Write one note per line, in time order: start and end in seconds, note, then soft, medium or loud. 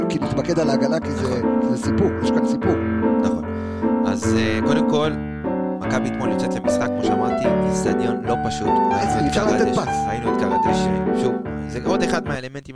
0.21 0.56 A#1 medium
0.21 0.56 D3 medium
0.62 0.89 A3 soft
0.62 0.89 A#3 soft
0.62 0.89 C4 soft
0.62 0.89 D4 medium
1.02 1.36 F1 medium
1.42 1.69 A3 medium
1.42 1.69 A#3 soft
1.42 1.69 C4 medium
1.42 1.69 D4 medium
1.82 2.17 F1 medium
1.82 2.17 A2 medium
2.22 2.49 A3 medium
2.22 2.49 A#3 soft
2.22 2.49 C4 soft
2.22 2.50 D4 medium
2.61 2.96 F1 medium
2.61 2.96 A2 medium
3.02 3.29 A3 medium
3.02 3.29 A#3 medium
3.02 3.29 C4 medium
3.02 3.30 D4 medium
3.43 3.77 F1 medium
3.82 4.09 A3 medium
3.82 4.09 A#3 soft
3.82 4.10 C4 soft
3.82 4.10 D4 medium
4.22 4.57 F1 medium
4.22 4.57 A2 medium
4.62 4.89 A3 medium
4.62 4.89 A#3 medium
4.62 4.90 C4 medium
4.62 4.90 D4 medium
5.04 5.38 D2 medium
5.44 5.70 F#3 soft
5.44 5.71 C4 soft
5.44 5.71 D4 medium
5.84 6.18 A1 medium
6.24 6.50 F#3 medium
6.24 6.51 C4 soft
6.24 6.51 D4 medium
6.64 6.98 G2 medium
6.64 6.98 B3 medium
6.64 7.03 D5 medium
7.03 7.30 G3 soft
7.03 7.30 A3 soft
7.03 7.31 B3 soft
7.03 7.31 F#4 medium
7.03 7.30 F#5 medium
7.30 7.43 E5 medium
7.44 7.78 D2 medium
7.44 7.78 F#3 medium
7.44 7.69 D5 medium
7.85 8.11 G3 medium
7.85 8.11 A3 soft
7.85 8.11 B3 soft
7.85 8.11 F#4 medium
8.24 8.58 D2 medium
8.24 8.63 F#5 medium
8.65 8.91 G3 medium
8.65 8.91 A3 soft
8.65 8.91 B3 soft
8.65 8.92 F#4 medium
8.65 8.90 A5 medium
8.91 9.04 G5 medium
9.05 9.39 D2 medium
9.05 9.30 F#5 medium
9.45 9.72 G3 medium
9.45 9.72 A3 soft
9.45 9.72 B3 medium
9.45 9.72 F#4 medium
9.86 10.20 D2 medium
9.86 10.23 G5 medium
10.25 10.52 G3 soft
10.25 10.52 A3 soft
10.25 10.52 B3 soft
10.25 10.52 F#4 medium
10.25 10.50 B5 medium
10.51 10.64 A5 medium
10.65 11.00 D2 medium
10.65 10.99 F#3 medium
10.65 10.82 F#5 medium
11.06 11.32 G3 medium
11.06 11.32 A3 medium
11.06 11.32 B3 medium
11.06 11.33 F#4 medium
11.45 11.79 D2 medium
11.85 12.12 G3 soft
11.85 12.12 A3 soft
11.85 12.12 B3 soft
11.85 12.12 F#4 soft
12.26 12.36 D2 medium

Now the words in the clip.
כי נתמקד על ההגנה, כי זה, נכון. כי זה סיפור, יש כאן סיפור. נכון. אז אה, קודם כל, מכבי אתמול יוצאת למשחק, כמו שאמרתי, איצטדיון לא פשוט. ראינו את אפשר קר לתת הדשא, פס. ראינו את קר הדשא. שוב, זה עוד אחד מהאלמנטים